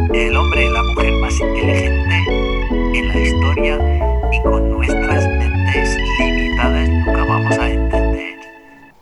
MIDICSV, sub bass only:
0, 0, Header, 1, 2, 480
1, 0, Start_track
1, 0, Key_signature, 3, "major"
1, 0, Tempo, 434468
1, 1074, Time_signature, 4, 2, 24, 8
1, 9839, End_track
2, 0, Start_track
2, 0, Title_t, "Sub bass"
2, 0, Program_c, 0, 38
2, 112, Note_on_c, 0, 26, 111
2, 311, Note_off_c, 0, 26, 0
2, 354, Note_on_c, 0, 38, 104
2, 552, Note_off_c, 0, 38, 0
2, 600, Note_on_c, 0, 35, 96
2, 795, Note_off_c, 0, 35, 0
2, 836, Note_on_c, 0, 34, 90
2, 1033, Note_off_c, 0, 34, 0
2, 1082, Note_on_c, 0, 33, 112
2, 1375, Note_off_c, 0, 33, 0
2, 1435, Note_on_c, 0, 37, 89
2, 1533, Note_off_c, 0, 37, 0
2, 1553, Note_on_c, 0, 28, 87
2, 1751, Note_off_c, 0, 28, 0
2, 1796, Note_on_c, 0, 42, 105
2, 1992, Note_off_c, 0, 42, 0
2, 2029, Note_on_c, 0, 37, 98
2, 2228, Note_off_c, 0, 37, 0
2, 2270, Note_on_c, 0, 42, 101
2, 2469, Note_off_c, 0, 42, 0
2, 2514, Note_on_c, 0, 30, 92
2, 2711, Note_off_c, 0, 30, 0
2, 2748, Note_on_c, 0, 29, 99
2, 2948, Note_off_c, 0, 29, 0
2, 2989, Note_on_c, 0, 28, 105
2, 3287, Note_off_c, 0, 28, 0
2, 3348, Note_on_c, 0, 32, 90
2, 3449, Note_off_c, 0, 32, 0
2, 3465, Note_on_c, 0, 35, 98
2, 3666, Note_off_c, 0, 35, 0
2, 3705, Note_on_c, 0, 40, 113
2, 3906, Note_off_c, 0, 40, 0
2, 3952, Note_on_c, 0, 26, 110
2, 4150, Note_off_c, 0, 26, 0
2, 4194, Note_on_c, 0, 38, 107
2, 4391, Note_off_c, 0, 38, 0
2, 4430, Note_on_c, 0, 35, 96
2, 4629, Note_off_c, 0, 35, 0
2, 4670, Note_on_c, 0, 34, 93
2, 4869, Note_off_c, 0, 34, 0
2, 4911, Note_on_c, 0, 33, 111
2, 5209, Note_off_c, 0, 33, 0
2, 5272, Note_on_c, 0, 37, 91
2, 5372, Note_off_c, 0, 37, 0
2, 5391, Note_on_c, 0, 28, 98
2, 5590, Note_off_c, 0, 28, 0
2, 5637, Note_on_c, 0, 42, 106
2, 5834, Note_off_c, 0, 42, 0
2, 5879, Note_on_c, 0, 37, 98
2, 6076, Note_off_c, 0, 37, 0
2, 6118, Note_on_c, 0, 42, 104
2, 6315, Note_off_c, 0, 42, 0
2, 6354, Note_on_c, 0, 30, 94
2, 6553, Note_off_c, 0, 30, 0
2, 6594, Note_on_c, 0, 29, 97
2, 6793, Note_off_c, 0, 29, 0
2, 6836, Note_on_c, 0, 28, 103
2, 7133, Note_off_c, 0, 28, 0
2, 7198, Note_on_c, 0, 32, 86
2, 7297, Note_off_c, 0, 32, 0
2, 7319, Note_on_c, 0, 35, 88
2, 7554, Note_on_c, 0, 40, 103
2, 7570, Note_off_c, 0, 35, 0
2, 7753, Note_off_c, 0, 40, 0
2, 7801, Note_on_c, 0, 33, 99
2, 7997, Note_off_c, 0, 33, 0
2, 8043, Note_on_c, 0, 45, 101
2, 8338, Note_off_c, 0, 45, 0
2, 8402, Note_on_c, 0, 33, 91
2, 8499, Note_off_c, 0, 33, 0
2, 8524, Note_on_c, 0, 34, 93
2, 8719, Note_off_c, 0, 34, 0
2, 8759, Note_on_c, 0, 33, 104
2, 8982, Note_off_c, 0, 33, 0
2, 9839, End_track
0, 0, End_of_file